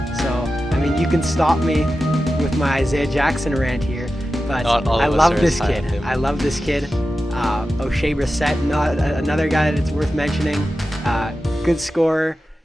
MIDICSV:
0, 0, Header, 1, 6, 480
1, 0, Start_track
1, 0, Tempo, 517241
1, 664, Time_signature, 4, 2, 24, 8
1, 11576, End_track
2, 0, Start_track
2, 0, Title_t, "Analog synth lead"
2, 0, Program_c, 0, 81
2, 0, Note_on_c, 0, 80, 111
2, 182, Note_off_c, 0, 80, 0
2, 187, Note_on_c, 0, 80, 109
2, 295, Note_off_c, 0, 80, 0
2, 425, Note_on_c, 0, 79, 112
2, 647, Note_off_c, 0, 79, 0
2, 666, Note_on_c, 0, 77, 111
2, 1147, Note_on_c, 0, 75, 97
2, 1161, Note_off_c, 0, 77, 0
2, 1622, Note_off_c, 0, 75, 0
2, 1627, Note_on_c, 0, 75, 91
2, 2308, Note_off_c, 0, 75, 0
2, 11576, End_track
3, 0, Start_track
3, 0, Title_t, "Synth keys"
3, 0, Program_c, 1, 88
3, 0, Note_on_c, 1, 62, 72
3, 0, Note_on_c, 1, 65, 61
3, 0, Note_on_c, 1, 70, 62
3, 0, Note_on_c, 1, 74, 77
3, 155, Note_off_c, 1, 70, 0
3, 156, Note_off_c, 1, 62, 0
3, 156, Note_off_c, 1, 65, 0
3, 156, Note_off_c, 1, 74, 0
3, 186, Note_on_c, 1, 65, 50
3, 187, Note_on_c, 1, 62, 53
3, 187, Note_on_c, 1, 70, 51
3, 188, Note_on_c, 1, 74, 60
3, 654, Note_off_c, 1, 70, 0
3, 664, Note_on_c, 1, 67, 65
3, 665, Note_off_c, 1, 62, 0
3, 665, Note_off_c, 1, 65, 0
3, 665, Note_on_c, 1, 70, 62
3, 665, Note_on_c, 1, 75, 78
3, 666, Note_off_c, 1, 74, 0
3, 666, Note_on_c, 1, 63, 67
3, 2547, Note_off_c, 1, 67, 0
3, 2547, Note_off_c, 1, 70, 0
3, 2547, Note_off_c, 1, 75, 0
3, 2548, Note_off_c, 1, 63, 0
3, 2586, Note_on_c, 1, 62, 77
3, 2586, Note_on_c, 1, 70, 68
3, 2586, Note_on_c, 1, 74, 83
3, 2587, Note_on_c, 1, 67, 69
3, 3996, Note_off_c, 1, 62, 0
3, 3996, Note_off_c, 1, 70, 0
3, 3996, Note_off_c, 1, 74, 0
3, 3997, Note_off_c, 1, 67, 0
3, 4025, Note_on_c, 1, 62, 60
3, 4025, Note_on_c, 1, 74, 64
3, 4026, Note_on_c, 1, 67, 54
3, 4026, Note_on_c, 1, 70, 55
3, 4504, Note_on_c, 1, 60, 77
3, 4504, Note_on_c, 1, 68, 72
3, 4504, Note_on_c, 1, 72, 84
3, 4505, Note_off_c, 1, 62, 0
3, 4505, Note_off_c, 1, 67, 0
3, 4505, Note_off_c, 1, 70, 0
3, 4505, Note_off_c, 1, 74, 0
3, 4505, Note_on_c, 1, 65, 70
3, 6387, Note_off_c, 1, 60, 0
3, 6387, Note_off_c, 1, 65, 0
3, 6387, Note_off_c, 1, 68, 0
3, 6387, Note_off_c, 1, 72, 0
3, 6422, Note_on_c, 1, 62, 81
3, 6422, Note_on_c, 1, 74, 87
3, 6423, Note_on_c, 1, 65, 72
3, 6423, Note_on_c, 1, 70, 70
3, 7834, Note_off_c, 1, 62, 0
3, 7834, Note_off_c, 1, 65, 0
3, 7834, Note_off_c, 1, 70, 0
3, 7834, Note_off_c, 1, 74, 0
3, 7863, Note_on_c, 1, 70, 57
3, 7864, Note_on_c, 1, 62, 62
3, 7865, Note_on_c, 1, 65, 58
3, 7865, Note_on_c, 1, 74, 68
3, 8332, Note_off_c, 1, 70, 0
3, 8343, Note_on_c, 1, 63, 76
3, 8343, Note_on_c, 1, 67, 71
3, 8343, Note_on_c, 1, 75, 85
3, 8344, Note_off_c, 1, 62, 0
3, 8344, Note_off_c, 1, 65, 0
3, 8344, Note_off_c, 1, 74, 0
3, 8344, Note_on_c, 1, 70, 72
3, 10226, Note_off_c, 1, 67, 0
3, 10226, Note_off_c, 1, 75, 0
3, 10227, Note_off_c, 1, 63, 0
3, 10227, Note_off_c, 1, 70, 0
3, 10264, Note_on_c, 1, 62, 83
3, 10264, Note_on_c, 1, 74, 89
3, 10265, Note_on_c, 1, 65, 73
3, 10265, Note_on_c, 1, 70, 73
3, 10398, Note_off_c, 1, 62, 0
3, 10398, Note_off_c, 1, 65, 0
3, 10398, Note_off_c, 1, 70, 0
3, 10398, Note_off_c, 1, 74, 0
3, 10623, Note_on_c, 1, 62, 82
3, 10623, Note_on_c, 1, 65, 79
3, 10623, Note_on_c, 1, 70, 78
3, 10623, Note_on_c, 1, 74, 95
3, 10846, Note_off_c, 1, 62, 0
3, 10846, Note_off_c, 1, 65, 0
3, 10846, Note_off_c, 1, 70, 0
3, 10847, Note_off_c, 1, 74, 0
3, 11576, End_track
4, 0, Start_track
4, 0, Title_t, "String machine"
4, 0, Program_c, 2, 50
4, 0, Note_on_c, 2, 50, 85
4, 0, Note_on_c, 2, 53, 77
4, 0, Note_on_c, 2, 58, 79
4, 0, Note_on_c, 2, 65, 90
4, 628, Note_off_c, 2, 65, 0
4, 644, Note_off_c, 2, 50, 0
4, 644, Note_off_c, 2, 53, 0
4, 663, Note_on_c, 2, 51, 86
4, 663, Note_on_c, 2, 55, 75
4, 664, Note_on_c, 2, 67, 90
4, 2546, Note_off_c, 2, 58, 0
4, 2564, Note_off_c, 2, 51, 0
4, 2564, Note_off_c, 2, 55, 0
4, 2565, Note_off_c, 2, 67, 0
4, 2585, Note_on_c, 2, 50, 78
4, 2585, Note_on_c, 2, 55, 75
4, 2586, Note_on_c, 2, 58, 71
4, 2586, Note_on_c, 2, 67, 86
4, 4485, Note_off_c, 2, 50, 0
4, 4485, Note_off_c, 2, 55, 0
4, 4486, Note_off_c, 2, 58, 0
4, 4486, Note_off_c, 2, 67, 0
4, 4501, Note_on_c, 2, 56, 76
4, 4501, Note_on_c, 2, 65, 89
4, 4502, Note_on_c, 2, 48, 81
4, 4502, Note_on_c, 2, 53, 72
4, 6403, Note_off_c, 2, 56, 0
4, 6403, Note_off_c, 2, 65, 0
4, 6404, Note_off_c, 2, 48, 0
4, 6422, Note_on_c, 2, 58, 74
4, 6423, Note_on_c, 2, 50, 83
4, 6423, Note_on_c, 2, 65, 92
4, 8306, Note_off_c, 2, 53, 0
4, 8324, Note_off_c, 2, 50, 0
4, 8324, Note_off_c, 2, 65, 0
4, 8341, Note_on_c, 2, 51, 84
4, 8342, Note_on_c, 2, 55, 74
4, 8342, Note_on_c, 2, 67, 91
4, 10226, Note_off_c, 2, 58, 0
4, 10243, Note_off_c, 2, 51, 0
4, 10243, Note_off_c, 2, 67, 0
4, 10244, Note_off_c, 2, 55, 0
4, 10264, Note_on_c, 2, 50, 73
4, 10264, Note_on_c, 2, 53, 67
4, 10264, Note_on_c, 2, 58, 67
4, 10264, Note_on_c, 2, 65, 80
4, 10487, Note_off_c, 2, 50, 0
4, 10487, Note_off_c, 2, 53, 0
4, 10487, Note_off_c, 2, 58, 0
4, 10487, Note_off_c, 2, 65, 0
4, 11576, End_track
5, 0, Start_track
5, 0, Title_t, "FM bass"
5, 0, Program_c, 3, 39
5, 0, Note_on_c, 3, 46, 99
5, 112, Note_off_c, 3, 46, 0
5, 183, Note_on_c, 3, 34, 104
5, 352, Note_off_c, 3, 34, 0
5, 424, Note_on_c, 3, 34, 93
5, 592, Note_off_c, 3, 34, 0
5, 664, Note_on_c, 3, 39, 113
5, 832, Note_off_c, 3, 39, 0
5, 904, Note_on_c, 3, 39, 100
5, 1072, Note_off_c, 3, 39, 0
5, 1144, Note_on_c, 3, 39, 99
5, 1312, Note_off_c, 3, 39, 0
5, 1384, Note_on_c, 3, 39, 100
5, 1552, Note_off_c, 3, 39, 0
5, 1625, Note_on_c, 3, 39, 110
5, 1793, Note_off_c, 3, 39, 0
5, 1865, Note_on_c, 3, 51, 112
5, 2032, Note_off_c, 3, 51, 0
5, 2103, Note_on_c, 3, 39, 109
5, 2271, Note_off_c, 3, 39, 0
5, 2343, Note_on_c, 3, 39, 108
5, 2511, Note_off_c, 3, 39, 0
5, 2584, Note_on_c, 3, 31, 104
5, 2752, Note_off_c, 3, 31, 0
5, 2823, Note_on_c, 3, 31, 105
5, 2991, Note_off_c, 3, 31, 0
5, 3063, Note_on_c, 3, 31, 100
5, 3231, Note_off_c, 3, 31, 0
5, 3304, Note_on_c, 3, 31, 98
5, 3556, Note_off_c, 3, 31, 0
5, 3783, Note_on_c, 3, 31, 96
5, 3951, Note_off_c, 3, 31, 0
5, 4022, Note_on_c, 3, 34, 99
5, 4190, Note_off_c, 3, 34, 0
5, 4262, Note_on_c, 3, 31, 86
5, 4431, Note_off_c, 3, 31, 0
5, 4504, Note_on_c, 3, 29, 107
5, 4672, Note_off_c, 3, 29, 0
5, 4742, Note_on_c, 3, 29, 100
5, 4910, Note_off_c, 3, 29, 0
5, 4981, Note_on_c, 3, 29, 102
5, 5150, Note_off_c, 3, 29, 0
5, 5224, Note_on_c, 3, 29, 96
5, 5476, Note_off_c, 3, 29, 0
5, 5702, Note_on_c, 3, 29, 98
5, 5871, Note_off_c, 3, 29, 0
5, 5942, Note_on_c, 3, 32, 100
5, 6110, Note_off_c, 3, 32, 0
5, 6181, Note_on_c, 3, 32, 96
5, 6350, Note_off_c, 3, 32, 0
5, 6424, Note_on_c, 3, 34, 114
5, 6592, Note_off_c, 3, 34, 0
5, 6663, Note_on_c, 3, 34, 102
5, 6831, Note_off_c, 3, 34, 0
5, 6903, Note_on_c, 3, 34, 101
5, 7071, Note_off_c, 3, 34, 0
5, 7143, Note_on_c, 3, 34, 100
5, 7395, Note_off_c, 3, 34, 0
5, 7622, Note_on_c, 3, 34, 103
5, 7791, Note_off_c, 3, 34, 0
5, 7862, Note_on_c, 3, 38, 99
5, 8030, Note_off_c, 3, 38, 0
5, 8102, Note_on_c, 3, 38, 87
5, 8271, Note_off_c, 3, 38, 0
5, 8343, Note_on_c, 3, 39, 107
5, 8511, Note_off_c, 3, 39, 0
5, 8581, Note_on_c, 3, 39, 108
5, 8750, Note_off_c, 3, 39, 0
5, 8823, Note_on_c, 3, 39, 105
5, 8991, Note_off_c, 3, 39, 0
5, 9063, Note_on_c, 3, 39, 98
5, 9315, Note_off_c, 3, 39, 0
5, 9544, Note_on_c, 3, 39, 101
5, 9712, Note_off_c, 3, 39, 0
5, 9783, Note_on_c, 3, 43, 96
5, 9951, Note_off_c, 3, 43, 0
5, 10024, Note_on_c, 3, 32, 91
5, 10192, Note_off_c, 3, 32, 0
5, 10262, Note_on_c, 3, 34, 101
5, 10397, Note_off_c, 3, 34, 0
5, 10622, Note_on_c, 3, 34, 103
5, 10846, Note_off_c, 3, 34, 0
5, 11576, End_track
6, 0, Start_track
6, 0, Title_t, "Drums"
6, 63, Note_on_c, 9, 42, 70
6, 156, Note_off_c, 9, 42, 0
6, 183, Note_on_c, 9, 38, 127
6, 183, Note_on_c, 9, 39, 110
6, 185, Note_on_c, 9, 42, 82
6, 276, Note_off_c, 9, 38, 0
6, 276, Note_off_c, 9, 39, 0
6, 278, Note_off_c, 9, 42, 0
6, 423, Note_on_c, 9, 42, 81
6, 516, Note_off_c, 9, 42, 0
6, 543, Note_on_c, 9, 42, 57
6, 636, Note_off_c, 9, 42, 0
6, 664, Note_on_c, 9, 36, 126
6, 664, Note_on_c, 9, 38, 66
6, 664, Note_on_c, 9, 42, 74
6, 757, Note_off_c, 9, 36, 0
6, 757, Note_off_c, 9, 38, 0
6, 757, Note_off_c, 9, 42, 0
6, 783, Note_on_c, 9, 38, 60
6, 876, Note_off_c, 9, 38, 0
6, 904, Note_on_c, 9, 38, 74
6, 906, Note_on_c, 9, 42, 77
6, 997, Note_off_c, 9, 38, 0
6, 999, Note_off_c, 9, 42, 0
6, 1024, Note_on_c, 9, 38, 67
6, 1025, Note_on_c, 9, 42, 62
6, 1116, Note_off_c, 9, 38, 0
6, 1117, Note_off_c, 9, 42, 0
6, 1145, Note_on_c, 9, 38, 80
6, 1145, Note_on_c, 9, 42, 73
6, 1237, Note_off_c, 9, 42, 0
6, 1238, Note_off_c, 9, 38, 0
6, 1264, Note_on_c, 9, 38, 70
6, 1357, Note_off_c, 9, 38, 0
6, 1384, Note_on_c, 9, 38, 89
6, 1384, Note_on_c, 9, 42, 72
6, 1477, Note_off_c, 9, 38, 0
6, 1477, Note_off_c, 9, 42, 0
6, 1502, Note_on_c, 9, 42, 61
6, 1504, Note_on_c, 9, 38, 81
6, 1594, Note_off_c, 9, 42, 0
6, 1597, Note_off_c, 9, 38, 0
6, 1624, Note_on_c, 9, 38, 98
6, 1625, Note_on_c, 9, 36, 101
6, 1626, Note_on_c, 9, 42, 72
6, 1717, Note_off_c, 9, 38, 0
6, 1718, Note_off_c, 9, 36, 0
6, 1718, Note_off_c, 9, 42, 0
6, 1745, Note_on_c, 9, 38, 84
6, 1837, Note_off_c, 9, 38, 0
6, 1864, Note_on_c, 9, 38, 100
6, 1864, Note_on_c, 9, 42, 74
6, 1957, Note_off_c, 9, 38, 0
6, 1957, Note_off_c, 9, 42, 0
6, 1983, Note_on_c, 9, 42, 71
6, 1984, Note_on_c, 9, 38, 93
6, 2076, Note_off_c, 9, 42, 0
6, 2077, Note_off_c, 9, 38, 0
6, 2103, Note_on_c, 9, 38, 109
6, 2105, Note_on_c, 9, 42, 81
6, 2196, Note_off_c, 9, 38, 0
6, 2198, Note_off_c, 9, 42, 0
6, 2223, Note_on_c, 9, 38, 103
6, 2316, Note_off_c, 9, 38, 0
6, 2342, Note_on_c, 9, 46, 81
6, 2344, Note_on_c, 9, 38, 117
6, 2435, Note_off_c, 9, 46, 0
6, 2436, Note_off_c, 9, 38, 0
6, 2463, Note_on_c, 9, 42, 55
6, 2464, Note_on_c, 9, 38, 100
6, 2556, Note_off_c, 9, 42, 0
6, 2557, Note_off_c, 9, 38, 0
6, 2584, Note_on_c, 9, 36, 118
6, 2584, Note_on_c, 9, 42, 72
6, 2677, Note_off_c, 9, 36, 0
6, 2677, Note_off_c, 9, 42, 0
6, 2826, Note_on_c, 9, 42, 73
6, 2919, Note_off_c, 9, 42, 0
6, 2945, Note_on_c, 9, 42, 58
6, 3037, Note_off_c, 9, 42, 0
6, 3064, Note_on_c, 9, 38, 107
6, 3064, Note_on_c, 9, 42, 67
6, 3156, Note_off_c, 9, 38, 0
6, 3156, Note_off_c, 9, 42, 0
6, 3304, Note_on_c, 9, 36, 103
6, 3304, Note_on_c, 9, 42, 67
6, 3396, Note_off_c, 9, 36, 0
6, 3397, Note_off_c, 9, 42, 0
6, 3422, Note_on_c, 9, 42, 56
6, 3515, Note_off_c, 9, 42, 0
6, 3544, Note_on_c, 9, 36, 95
6, 3546, Note_on_c, 9, 42, 72
6, 3637, Note_off_c, 9, 36, 0
6, 3639, Note_off_c, 9, 42, 0
6, 3785, Note_on_c, 9, 42, 71
6, 3878, Note_off_c, 9, 42, 0
6, 3903, Note_on_c, 9, 42, 64
6, 3996, Note_off_c, 9, 42, 0
6, 4024, Note_on_c, 9, 38, 120
6, 4026, Note_on_c, 9, 42, 77
6, 4117, Note_off_c, 9, 38, 0
6, 4119, Note_off_c, 9, 42, 0
6, 4262, Note_on_c, 9, 42, 79
6, 4355, Note_off_c, 9, 42, 0
6, 4384, Note_on_c, 9, 42, 52
6, 4477, Note_off_c, 9, 42, 0
6, 4504, Note_on_c, 9, 36, 116
6, 4505, Note_on_c, 9, 42, 71
6, 4597, Note_off_c, 9, 36, 0
6, 4598, Note_off_c, 9, 42, 0
6, 4747, Note_on_c, 9, 42, 73
6, 4840, Note_off_c, 9, 42, 0
6, 4865, Note_on_c, 9, 42, 60
6, 4958, Note_off_c, 9, 42, 0
6, 4984, Note_on_c, 9, 38, 109
6, 4984, Note_on_c, 9, 42, 69
6, 5076, Note_off_c, 9, 42, 0
6, 5077, Note_off_c, 9, 38, 0
6, 5223, Note_on_c, 9, 36, 102
6, 5224, Note_on_c, 9, 42, 67
6, 5316, Note_off_c, 9, 36, 0
6, 5316, Note_off_c, 9, 42, 0
6, 5341, Note_on_c, 9, 42, 59
6, 5433, Note_off_c, 9, 42, 0
6, 5464, Note_on_c, 9, 36, 97
6, 5465, Note_on_c, 9, 42, 71
6, 5556, Note_off_c, 9, 36, 0
6, 5557, Note_off_c, 9, 42, 0
6, 5703, Note_on_c, 9, 42, 74
6, 5796, Note_off_c, 9, 42, 0
6, 5822, Note_on_c, 9, 42, 67
6, 5915, Note_off_c, 9, 42, 0
6, 5943, Note_on_c, 9, 38, 122
6, 5943, Note_on_c, 9, 39, 98
6, 5945, Note_on_c, 9, 42, 78
6, 6035, Note_off_c, 9, 38, 0
6, 6035, Note_off_c, 9, 39, 0
6, 6037, Note_off_c, 9, 42, 0
6, 6182, Note_on_c, 9, 42, 78
6, 6275, Note_off_c, 9, 42, 0
6, 6303, Note_on_c, 9, 42, 51
6, 6396, Note_off_c, 9, 42, 0
6, 6423, Note_on_c, 9, 36, 114
6, 6423, Note_on_c, 9, 42, 71
6, 6516, Note_off_c, 9, 36, 0
6, 6516, Note_off_c, 9, 42, 0
6, 6665, Note_on_c, 9, 42, 75
6, 6758, Note_off_c, 9, 42, 0
6, 6783, Note_on_c, 9, 42, 61
6, 6876, Note_off_c, 9, 42, 0
6, 6902, Note_on_c, 9, 38, 107
6, 6902, Note_on_c, 9, 42, 71
6, 6995, Note_off_c, 9, 38, 0
6, 6995, Note_off_c, 9, 42, 0
6, 7142, Note_on_c, 9, 42, 67
6, 7143, Note_on_c, 9, 36, 102
6, 7235, Note_off_c, 9, 42, 0
6, 7236, Note_off_c, 9, 36, 0
6, 7260, Note_on_c, 9, 42, 57
6, 7352, Note_off_c, 9, 42, 0
6, 7383, Note_on_c, 9, 36, 97
6, 7383, Note_on_c, 9, 42, 72
6, 7476, Note_off_c, 9, 36, 0
6, 7476, Note_off_c, 9, 42, 0
6, 7622, Note_on_c, 9, 42, 72
6, 7715, Note_off_c, 9, 42, 0
6, 7742, Note_on_c, 9, 42, 67
6, 7835, Note_off_c, 9, 42, 0
6, 7862, Note_on_c, 9, 38, 123
6, 7862, Note_on_c, 9, 39, 101
6, 7864, Note_on_c, 9, 42, 81
6, 7955, Note_off_c, 9, 38, 0
6, 7955, Note_off_c, 9, 39, 0
6, 7957, Note_off_c, 9, 42, 0
6, 8101, Note_on_c, 9, 42, 74
6, 8194, Note_off_c, 9, 42, 0
6, 8223, Note_on_c, 9, 42, 52
6, 8316, Note_off_c, 9, 42, 0
6, 8343, Note_on_c, 9, 36, 119
6, 8343, Note_on_c, 9, 42, 72
6, 8436, Note_off_c, 9, 36, 0
6, 8436, Note_off_c, 9, 42, 0
6, 8586, Note_on_c, 9, 42, 75
6, 8678, Note_off_c, 9, 42, 0
6, 8705, Note_on_c, 9, 42, 61
6, 8798, Note_off_c, 9, 42, 0
6, 8823, Note_on_c, 9, 38, 108
6, 8823, Note_on_c, 9, 42, 68
6, 8916, Note_off_c, 9, 38, 0
6, 8916, Note_off_c, 9, 42, 0
6, 9063, Note_on_c, 9, 36, 103
6, 9064, Note_on_c, 9, 42, 71
6, 9156, Note_off_c, 9, 36, 0
6, 9157, Note_off_c, 9, 42, 0
6, 9181, Note_on_c, 9, 42, 58
6, 9274, Note_off_c, 9, 42, 0
6, 9303, Note_on_c, 9, 36, 96
6, 9303, Note_on_c, 9, 39, 61
6, 9304, Note_on_c, 9, 42, 72
6, 9396, Note_off_c, 9, 36, 0
6, 9396, Note_off_c, 9, 39, 0
6, 9397, Note_off_c, 9, 42, 0
6, 9544, Note_on_c, 9, 39, 72
6, 9544, Note_on_c, 9, 42, 75
6, 9637, Note_off_c, 9, 39, 0
6, 9637, Note_off_c, 9, 42, 0
6, 9663, Note_on_c, 9, 42, 68
6, 9664, Note_on_c, 9, 39, 71
6, 9756, Note_off_c, 9, 42, 0
6, 9757, Note_off_c, 9, 39, 0
6, 9784, Note_on_c, 9, 39, 90
6, 9786, Note_on_c, 9, 42, 79
6, 9877, Note_off_c, 9, 39, 0
6, 9878, Note_off_c, 9, 42, 0
6, 10022, Note_on_c, 9, 46, 79
6, 10024, Note_on_c, 9, 39, 102
6, 10115, Note_off_c, 9, 46, 0
6, 10116, Note_off_c, 9, 39, 0
6, 10143, Note_on_c, 9, 39, 95
6, 10143, Note_on_c, 9, 42, 55
6, 10236, Note_off_c, 9, 39, 0
6, 10236, Note_off_c, 9, 42, 0
6, 10262, Note_on_c, 9, 36, 107
6, 10262, Note_on_c, 9, 38, 86
6, 10355, Note_off_c, 9, 36, 0
6, 10355, Note_off_c, 9, 38, 0
6, 10621, Note_on_c, 9, 49, 91
6, 10623, Note_on_c, 9, 36, 109
6, 10714, Note_off_c, 9, 49, 0
6, 10715, Note_off_c, 9, 36, 0
6, 11576, End_track
0, 0, End_of_file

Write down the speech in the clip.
So I mean, you can stop me with my Isaiah Jackson rant here, but I love this kid. I love this kid. Uh, Oshae Brissett, not a- another guy that's worth mentioning. Uh, good scorer.